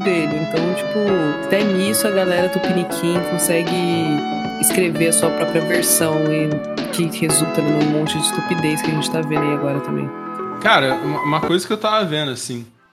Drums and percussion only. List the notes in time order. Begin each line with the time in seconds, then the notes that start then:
0.31 kick
0.57 snare
1.08 kick
1.60 snare
2.38 kick
2.63 snare
3.15 kick
3.67 snare
4.45 kick
4.70 snare
5.22 kick, closed hi-hat
5.48 closed hi-hat
5.61 closed hi-hat
5.74 snare, closed hi-hat
6.00 kick, closed hi-hat
6.13 closed hi-hat
6.26 closed hi-hat
6.51 kick, closed hi-hat
6.64 closed hi-hat
6.77 snare, closed hi-hat
7.03 closed hi-hat
7.16 closed hi-hat
7.29 kick, closed hi-hat
7.55 closed hi-hat
7.68 closed hi-hat
7.81 snare, closed hi-hat
8.07 closed hi-hat
8.20 closed hi-hat
8.33 closed hi-hat
8.58 kick, closed hi-hat
8.71 closed hi-hat
8.84 snare, closed hi-hat
9.10 closed hi-hat
9.23 closed hi-hat
11.43 kick, closed hi-hat, crash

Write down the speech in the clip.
dele. Então, tipo, até nisso a galera Tupiniquim consegue escrever a sua própria versão e que resulta né, num monte de estupidez que a gente tá vendo aí agora também. Cara, uma coisa que eu tava vendo, assim,